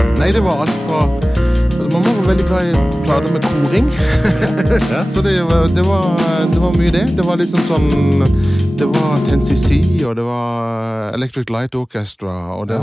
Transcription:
0.00 0.43 C#2 loud
0.00 0.30 A#2 loud
0.00 1.26 A#2 medium
0.00 1.27 F3 medium
0.00 1.27 G#3 medium
0.00 1.28 A#3 medium
0.00 1.28 D#4 medium
0.16 closed hi-hat medium
0.32 0.64 C3 medium
0.32 closed hi-hat medium
0.51 closed hi-hat medium
0.66 1.18 C#3 medium
0.66 snare loud
0.66 clap loud
0.66 closed hi-hat loud
0.89 closed hi-hat medium
1.01 kick loud
1.01 closed hi-hat medium
1.21 1.34 D#3 medium
1.21 kick medium
1.21 closed hi-hat medium
1.35 1.64 A#1 loud
1.35 1.67 F3 medium
1.35 closed hi-hat medium
1.55 closed hi-hat medium
1.69 2.67 C#3 medium
1.69 2.69 F3 medium
1.69 2.67 F3 medium
1.69 2.68 G#3 medium
1.69 2.68 A#3 medium
1.69 1.79 C#4 medium
1.69 closed hi-hat medium
1.79 2.72 D#4 medium
1.91 closed hi-hat medium
2.03 snare loud
2.03 clap medium
2.03 closed hi-hat medium
2.24 kick loud
2.24 closed hi-hat soft
2.38 2.56 C#2 medium
2.38 closed hi-hat medium
2.60 closed hi-hat soft
2.72 3.18 D#2 loud
2.72 4.02 C#3 medium
2.72 3.05 C#3 loud
2.72 4.03 F3 medium
2.72 4.03 G#3 medium
2.72 4.04 A#3 medium
2.72 4.04 D#4 medium
2.72 kick loud
2.72 closed hi-hat loud
2.92 closed hi-hat medium
3.07 3.40 D#3 medium
3.07 closed hi-hat medium
3.27 closed hi-hat medium
3.42 3.94 F3 medium
3.42 snare loud
3.42 clap loud
3.42 closed hi-hat loud
3.64 snare soft
3.64 closed hi-hat medium
3.77 kick loud
3.77 closed hi-hat medium
3.98 4.77 D#3 medium
3.98 kick medium
3.98 closed hi-hat medium
4.11 4.41 A#1 loud
4.11 kick loud
4.11 closed hi-hat medium
4.31 closed hi-hat medium
4.44 5.42 C#3 medium
4.44 5.43 F3 medium
4.44 5.43 G#3 medium
4.44 5.44 A#3 medium
4.44 5.44 D#4 medium
4.44 closed hi-hat medium
4.65 kick medium
4.65 closed hi-hat soft
4.79 snare loud
4.79 clap medium
4.79 closed hi-hat medium
5.00 closed hi-hat soft
5.15 5.32 C#2 loud
5.15 closed hi-hat medium
5.36 closed hi-hat soft
5.47 5.94 F2 loud
5.47 5.98 D#3 medium
5.47 5.99 F3 medium
5.47 5.99 G#3 medium
5.47 6.00 C4 medium
5.47 kick loud
5.47 closed hi-hat loud
5.51 6.00 F4 loud
5.68 closed hi-hat medium
5.83 closed hi-hat medium
6.02 6.34 D#3 medium
6.02 6.35 F3 medium
6.02 6.35 G#3 medium
6.02 6.36 C4 medium
6.02 closed hi-hat medium
6.06 6.36 D#4 loud
6.18 snare loud
6.18 clap loud
6.18 closed hi-hat loud
6.37 7.64 D#3 medium
6.37 7.64 F3 medium
6.37 6.44 G3 medium
6.37 7.23 C4 medium
6.37 7.23 F4 loud
6.37 closed hi-hat medium
6.45 7.68 G#3 medium
6.53 kick loud
6.53 closed hi-hat medium
6.74 kick medium
6.74 closed hi-hat medium
6.87 7.16 D#2 loud
6.87 closed hi-hat medium
7.07 closed hi-hat medium
7.22 7.55 A#3 medium
7.22 7.54 D#4 medium
7.22 closed hi-hat medium
7.43 closed hi-hat soft
7.55 7.76 C4 medium
7.55 7.76 F4 medium
7.55 snare loud
7.55 clap medium
7.55 closed hi-hat medium
7.75 8.10 D#4 medium
7.75 8.09 G#4 medium
7.75 kick medium
7.75 closed hi-hat soft
7.89 8.64 F#2 loud
7.89 8.72 C#3 loud
7.89 8.72 F#3 medium
7.89 8.73 G#3 medium
7.89 8.73 A#3 medium
7.89 8.74 F4 loud
7.89 closed hi-hat medium
8.12 closed hi-hat soft
8.25 kick loud
8.25 closed hi-hat loud
8.44 closed hi-hat medium
8.59 closed hi-hat medium
8.78 9.10 C#3 medium
8.78 9.11 F#3 medium
8.78 9.11 G#3 medium
8.78 9.12 A#3 medium
8.78 9.12 F4 loud
8.78 closed hi-hat medium
8.94 snare loud
8.94 clap loud
8.94 closed hi-hat loud
9.13 10.06 C#3 medium
9.13 10.06 G#3 medium
9.13 10.06 A#3 medium
9.13 9.99 F4 loud
9.13 10.06 F#4 medium
9.13 snare soft
9.13 closed hi-hat medium
9.28 kick loud
9.28 closed hi-hat medium
9.50 kick medium
9.50 closed hi-hat medium
9.63 9.92 F2 loud
9.63 kick medium
9.63 closed hi-hat medium
9.83 closed hi-hat medium
9.99 closed hi-hat medium

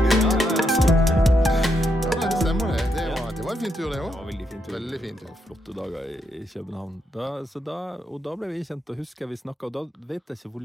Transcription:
0.00 0.38 A1 loud
0.00 3.90 E3 medium
0.00 0.11 A3 loud
0.00 0.31 A3 loud
0.00 0.85 A3 medium
0.00 0.50 C4 medium
0.00 0.48 E4 loud
0.00 0.85 G4 medium
0.00 0.88 G4 medium
0.00 0.85 C5 medium
0.00 0.67 G5 medium
0.11 0.88 A3 medium
0.11 0.88 A4 loud
0.11 snare loud
0.11 clap medium
0.11 closed hi-hat medium
0.21 closed hi-hat medium
0.31 closed hi-hat medium
0.40 snare medium
0.40 closed hi-hat medium
0.50 0.88 E4 medium
0.50 closed hi-hat soft
0.56 cross-stick loud
0.56 closed hi-hat medium
0.62 closed hi-hat medium
0.69 0.88 C4 medium
0.69 0.88 G5 loud
0.69 closed hi-hat medium
0.69 open hi-hat medium
0.75 0.87 A1 loud
0.75 closed hi-hat medium
0.81 closed hi-hat medium
0.88 1.08 E1 loud
0.88 1.63 E3 loud
0.88 1.83 E3 loud
0.88 3.90 B3 medium
0.88 5.42 G4 medium
0.88 3.90 B4 medium
0.88 1.60 E5 loud
0.88 closed hi-hat medium
1.07 1.16 E2 loud
1.07 2.03 G3 medium
1.07 closed hi-hat medium
1.16 1.44 E1 loud
1.26 2.01 B3 medium
1.26 kick loud
1.26 closed hi-hat medium
1.45 2.14 E1 loud
1.45 2.41 E4 medium
1.45 2.20 G5 loud
1.45 closed hi-hat medium
1.64 2.40 E3 medium
1.64 2.60 G4 loud
1.64 snare loud
1.64 clap medium
1.64 closed hi-hat medium
1.83 closed hi-hat medium
2.02 2.77 B3 medium
2.02 closed hi-hat soft
2.12 2.28 E2 loud
2.12 cross-stick loud
2.12 closed hi-hat medium
2.22 2.58 G3 medium
2.22 2.40 F#5 medium
2.22 2.96 G5 medium
2.22 closed hi-hat soft
2.26 2.40 E1 loud
2.31 closed hi-hat medium
2.41 2.61 E1 loud
2.41 3.36 E3 loud
2.41 3.16 E3 loud
2.41 closed hi-hat medium
2.60 2.69 E2 loud
2.60 3.55 G3 medium
2.60 closed hi-hat medium
2.69 2.90 B1 loud
2.79 3.54 B3 medium
2.79 3.51 G5 medium
2.79 kick loud
2.79 snare loud
2.79 clap medium
2.79 closed hi-hat medium
2.85 2.98 E2 loud
2.85 closed hi-hat medium
2.92 closed hi-hat soft
2.98 3.38 E1 loud
2.98 3.94 E4 medium
2.98 3.73 G5 loud
2.98 closed hi-hat medium
3.17 3.93 E3 medium
3.17 3.94 G4 loud
3.17 snare loud
3.17 clap loud
3.17 closed hi-hat medium
3.23 closed hi-hat medium
3.30 closed hi-hat soft
3.36 3.45 G1 loud
3.36 closed hi-hat soft
3.43 closed hi-hat medium
3.49 closed hi-hat medium
3.55 3.94 B3 medium
3.55 closed hi-hat soft
3.60 closed hi-hat medium
3.65 cross-stick loud
3.65 closed hi-hat medium
3.70 closed hi-hat medium
3.74 3.94 G3 medium
3.74 3.94 G5 medium
3.74 closed hi-hat medium
3.84 3.93 E1 loud
3.93 4.21 C2 loud
3.93 4.89 C3 medium
3.93 4.69 C3 medium
3.93 6.96 E3 medium
3.93 5.45 A3 medium
3.93 6.96 C5 medium
3.93 4.66 E5 loud
3.93 closed hi-hat medium
4.13 5.08 A3 medium
4.13 closed hi-hat medium
4.22 4.50 C2 loud
4.32 5.07 C4 medium
4.32 kick loud
4.32 closed hi-hat medium
4.51 5.06 E2 loud
4.51 5.46 E4 medium
4.51 5.26 A5 medium
4.51 closed hi-hat medium
4.70 5.46 C3 medium
4.70 5.46 G4 loud
4.70 snare loud
4.70 clap medium
4.70 closed hi-hat medium
4.89 closed hi-hat medium
5.08 5.46 C4 medium
5.08 closed hi-hat soft
5.18 cross-stick loud
5.18 closed hi-hat medium
5.27 5.45 A3 medium
5.27 5.45 F#5 medium
5.27 5.46 A5 medium
5.27 closed hi-hat soft
5.37 closed hi-hat medium
5.46 5.74 A1 loud
5.46 6.22 A3 loud
5.46 6.98 A3 medium
5.46 6.42 A3 loud
5.46 6.98 G4 medium
5.46 closed hi-hat medium
5.65 6.61 C4 medium
5.65 closed hi-hat medium
5.72 6.03 A2 loud
5.72 closed hi-hat medium
5.78 closed hi-hat medium
5.84 6.59 E4 loud
5.84 6.57 G5 medium
5.84 kick loud
5.84 snare loud
5.84 clap medium
5.84 closed hi-hat soft
5.91 closed hi-hat medium
5.97 closed hi-hat medium
6.04 6.50 A1 loud
6.04 6.99 G4 medium
6.04 6.79 G5 medium
6.04 closed hi-hat medium
6.23 6.99 A3 medium
6.23 6.99 A4 loud
6.23 snare loud
6.23 clap medium
6.23 closed hi-hat medium
6.32 closed hi-hat medium
6.42 closed hi-hat medium
6.51 snare medium
6.51 closed hi-hat medium
6.61 6.99 E4 medium
6.61 6.79 A5 medium
6.61 closed hi-hat soft
6.67 cross-stick loud
6.67 closed hi-hat medium
6.74 closed hi-hat medium
6.80 6.99 C4 medium
6.80 6.99 G5 medium
6.80 6.98 G5 medium
6.80 closed hi-hat medium
6.80 open hi-hat medium
6.87 6.99 A1 loud
6.87 closed hi-hat medium
6.93 closed hi-hat medium

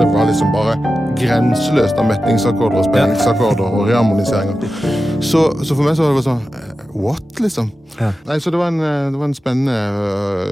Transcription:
0.00 0.42 D2 medium
0.00 0.42 F3 soft
0.00 0.43 A3 soft
0.00 0.43 D4 soft
0.00 0.43 C5 medium
0.00 0.43 D5 medium
0.00 0.19 F5 medium
0.19 0.40 G5 medium
0.40 0.84 D2 soft
0.40 0.84 A5 medium
0.84 1.27 F#3 soft
0.84 1.28 C4 soft
0.84 1.28 D4 soft
0.84 1.31 G5 medium
1.29 1.73 F#3 soft
1.29 1.73 C4 soft
1.29 1.73 D4 soft
1.29 1.53 F#5 medium
1.52 1.76 D#5 medium
1.77 2.23 G1 soft
1.77 2.00 D5 medium
1.98 2.23 G5 medium
2.23 2.69 G3 soft
2.23 2.69 A#3 soft
2.23 2.69 D4 soft
2.23 2.72 F5 medium
2.71 3.17 G3 soft
2.71 3.17 A#3 soft
2.71 3.17 D4 soft
2.71 2.96 E5 medium
2.96 3.20 D5 medium
3.20 3.71 A1 soft
3.20 3.99 F5 medium
3.72 4.24 G3 soft
3.72 4.24 A3 soft
3.72 4.24 C#4 soft
3.97 4.27 E5 medium
4.26 4.81 G3 soft
4.26 4.81 A3 soft
4.26 4.81 C#4 soft
4.26 4.84 C#5 soft
4.83 8.05 D2 soft
4.83 8.05 A2 soft
4.83 8.05 F3 soft
4.83 8.06 A3 soft
4.83 8.06 D4 soft
4.83 8.06 F4 soft
4.83 8.05 D5 soft

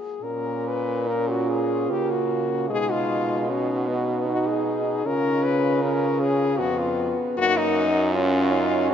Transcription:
0.00 0.25 G#4 medium
0.22 1.91 A#2 medium
0.22 1.09 C#4 medium
0.22 0.69 A#4 loud
0.68 1.09 B4 medium
1.07 1.92 C#4 medium
1.07 2.70 F4 medium
1.07 1.31 A#4 loud
1.30 1.51 F#4 medium
1.49 1.92 G#4 medium
1.89 2.72 C#3 medium
1.89 2.69 A#3 medium
1.89 2.12 G4 medium
2.11 2.69 F#4 medium
2.68 5.05 B2 medium
2.68 3.50 G#3 medium
2.68 3.48 D#4 medium
2.68 2.93 G#4 loud
2.91 3.52 F4 loud
3.48 3.90 C#4 loud
3.48 5.09 D#4 medium
3.48 4.29 F#4 medium
3.88 4.29 B3 medium
4.27 5.06 D#4 medium
4.27 4.49 F#4 loud
4.48 5.08 G#4 medium
5.05 6.62 C#3 medium
5.05 5.83 C#4 loud
5.05 7.12 F4 medium
5.05 5.45 A#4 loud
5.43 5.84 B4 loud
5.83 6.60 C#4 loud
5.83 6.21 A#4 loud
6.20 6.59 G#4 loud
6.58 7.12 F2 medium
6.58 7.39 B3 medium
6.58 6.80 F#4 loud
6.78 7.17 F4 medium
7.37 8.92 F#2 loud
7.37 7.88 A#3 medium
7.37 8.18 D#4 medium
7.37 7.59 F#4 loud
7.57 8.15 D#4 loud
8.13 8.53 C#4 loud
8.13 8.93 C#4 loud
8.13 8.91 F4 loud
8.52 8.92 D#4 loud
8.90 8.93 F#4 loud

